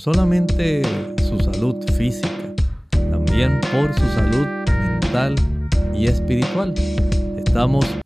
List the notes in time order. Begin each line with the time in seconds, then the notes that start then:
0.13 G3 D#4 F4 D5, kick, closed hi-hat
0.49 kick, closed hi-hat
0.84 snare, closed hi-hat
1.17 G3 D#4 F4 D5, kick, closed hi-hat
1.40 kick
1.53 closed hi-hat
1.87 kick, closed hi-hat
2.23 snare, closed hi-hat
2.58 kick, closed hi-hat
2.92 D#2 G3 D#4 F4 D5, kick, closed hi-hat
3.27 A#4, kick, closed hi-hat
3.63 F4, snare, closed hi-hat
3.84 muted upright bass stroke
3.97 D2 G3 D#4 F4 G4 D5, kick, open hi-hat
4.19 kick
4.33 closed hi-hat
4.67 A#1 A#4, kick, closed hi-hat
5.02 D2, snare, closed hi-hat
5.37 D2, kick, closed hi-hat
5.72 D#2 G3 D#4 F4 D5, kick, closed hi-hat
6.07 kick, closed hi-hat
6.42 snare, closed hi-hat
6.63 muted upright bass stroke
6.75 D2 G3 D#4 F4 D5, open hi-hat
6.98 kick
7.12 kick, closed hi-hat
7.46 A#1, kick, closed hi-hat
7.81 D2, snare, closed hi-hat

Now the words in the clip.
solamente su salud física, también por su salud mental y espiritual. Estamos